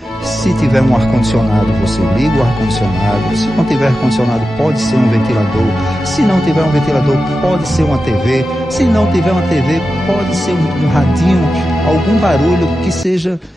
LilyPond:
<<
  \new Staff \with { instrumentName = "Violin section" } { \time 12/8 \key a \major \tempo 4. = 111 cis''8 e''8 cis''8 e''8 cis''8 e''8 cis''8 e''8 cis''8 e''8 cis''8 e''8 | a''8 fis''8 a''8 fis''8 a''8 fis''8 a''8 fis''8 a''8 fis''8 a''8 fis''8 | e''2. fis''2.~ | fis''2. g''2. |
f''2. d''2. | e''1. | }
  \new Staff \with { instrumentName = "Violin section" } { \time 12/8 \key a \major a'8 cis''8 a'8 cis''8 a'8 cis''8 a'8 cis''8 a'8 cis''8 a'8 cis''8 | a'8 fis'8 a'8 fis'8 a'8 fis'8 a'8 fis'8 a'8 fis'8 a'8 fis'8 | a'1.~ | a'2. c''2. |
a'1. | gis'1. | }
  \new Staff \with { instrumentName = "Harp" } { \time 12/8 \key a \major r1. | r1. | a,8 e8 e'8 cis''8 e'8 e8 fis,8 cis8 fis'8 cis''8 fis'8 cis8 | d8 d'8 fis'8 d''8 fis'8 d'8 e,8 e8 g'8 c''8 g'8 e8 |
f,8 c8 f'8 c''8 f'8 c8 fis,8 fis8 d'8 b'8 d'8 fis8 | e,8 b,8 e'8 b'8 e'8 b,8 e,8 gis8 e'8 b'8 e'8 b,8 | }
  \new Staff \with { instrumentName = "Viola section" } { \time 12/8 \key a \major e'8 cis'8 e'8 cis'8 e'8 cis'8 e'8 cis'8 e'8 cis'8 e'8 cis'8 | a8 cis'8 a8 cis'8 a8 cis'8 a8 cis'8 a8 cis'8 a8 cis'8 | cis'1. | d'2. c'2.~ |
c'2. b2.~ | b1. | }
  \new Staff \with { instrumentName = "Cello section" } { \clef bass \time 12/8 \key a \major a,1.~ | a,1~ a,4. r8 | a,2. fis,2. | d,2. e,2. |
f,2. fis,2. | e,1. | }
  \new Staff \with { instrumentName = "Double bass section" } { \clef bass \time 12/8 \key a \major a,,1.~ | a,,1~ a,,4. r8 | a,,4 r2 fis,,4 r2 | d,4 r2 e,,4 r2 |
f,,4 r2 fis,,4 r2 | e,,4 r1 r4 | }
>>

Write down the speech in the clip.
Se tiver um ar-condicionado, você liga o ar-condicionado. Se não tiver ar-condicionado, pode ser um ventilador. Se não tiver um ventilador, pode ser uma TV. Se não tiver uma TV, pode ser um, um radinho, algum barulho que seja